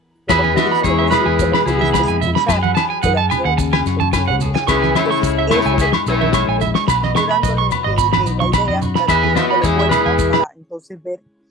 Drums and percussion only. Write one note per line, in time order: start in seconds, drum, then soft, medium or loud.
0.29 kick medium
0.29 snare medium
0.29 low agogo medium
0.29 maracas medium
0.44 high conga medium
0.57 snare medium
0.57 high conga medium
0.57 low agogo medium
0.57 maracas medium
0.84 kick medium
0.84 maracas medium
1.12 snare medium
1.12 low conga medium
1.12 low agogo medium
1.12 maracas medium
1.39 kick medium
1.39 maracas medium
1.54 snare medium
1.54 high conga medium
1.54 low agogo medium
1.67 maracas medium
1.82 high conga medium
1.94 kick medium
1.94 snare medium
1.94 low agogo medium
1.94 maracas medium
2.22 low conga medium
2.22 maracas medium
2.36 snare medium
2.49 kick medium
2.49 snare medium
2.49 low agogo medium
2.49 maracas medium
2.64 high conga medium
2.77 snare medium
2.77 high conga medium
2.77 low agogo medium
2.77 maracas medium
3.03 kick medium
3.03 maracas medium
3.31 low conga medium
3.31 low agogo medium
3.31 maracas medium
3.58 kick medium
3.58 maracas medium
3.73 snare medium
3.73 high conga medium
3.73 low agogo medium
3.86 snare soft
3.86 maracas medium
4.01 high conga medium
4.13 kick medium
4.13 snare medium
4.13 low agogo medium
4.13 maracas medium
4.41 low conga medium
4.41 maracas medium
4.56 snare medium
4.68 kick medium
4.68 snare medium
4.68 low agogo medium
4.68 maracas medium
4.83 snare soft
4.83 high conga medium
4.95 snare medium
4.95 high conga medium
4.95 low agogo medium
4.95 maracas medium
5.23 kick medium
5.23 maracas medium
5.51 snare medium
5.51 low conga medium
5.51 low agogo medium
5.51 maracas medium
5.78 kick medium
5.78 maracas medium
5.93 snare medium
5.93 high conga soft
5.93 low agogo medium
6.07 maracas medium
6.22 high conga medium
6.33 kick medium
6.33 snare medium
6.33 low agogo medium
6.33 maracas loud
6.61 low conga medium
6.61 maracas medium
6.75 snare medium
6.88 kick medium
6.88 snare medium
6.88 low agogo medium
6.88 maracas loud
7.03 snare soft
7.03 high conga medium
7.15 snare medium
7.15 high conga medium
7.15 low agogo medium
7.15 maracas medium
7.43 kick medium
7.43 low conga medium
7.43 maracas medium
7.71 low conga medium
7.71 low agogo medium
7.71 maracas medium
7.98 kick medium
7.98 maracas medium
8.13 snare medium
8.13 high conga medium
8.13 low agogo medium
8.26 maracas medium
8.42 high conga medium
8.54 kick medium
8.54 snare medium
8.54 low agogo medium
8.54 maracas medium
8.82 low conga medium
8.82 maracas medium
8.95 snare medium
9.08 kick medium
9.08 snare medium
9.08 low agogo medium
9.08 maracas medium
9.24 high conga medium
9.36 snare medium
9.36 high conga medium
9.36 low agogo medium
9.36 maracas medium
9.64 kick medium
9.64 maracas medium
9.78 snare soft
9.91 snare medium
9.91 low conga medium
9.91 low agogo medium
9.91 maracas medium
10.19 kick medium
10.19 maracas medium
10.33 snare medium
10.33 high conga medium
10.33 low agogo medium